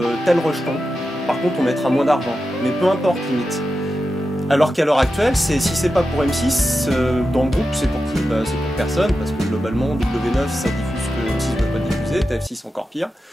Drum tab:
HH |----------------|----------------|x---x---x---x---|x---x---x---x---|
SD |----------------|----------------|----o-----o-oo--|----o-------o---|
BD |----------------|----------------|o-o-------o-----|o-o-------o-----|

HH |x---x---x---x---|
SD |----o-----o-o---|
BD |o-o-------o---o-|